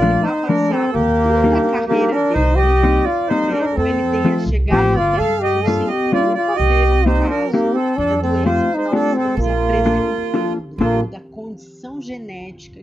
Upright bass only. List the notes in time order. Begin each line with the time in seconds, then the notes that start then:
Already playing: A#1
0.95 D#2
2.36 C2
3.77 F2
4.46 C2
4.70 A1
4.94 G1
5.20 G2
6.59 C2
7.98 F2
9.37 A#1
10.78 A#1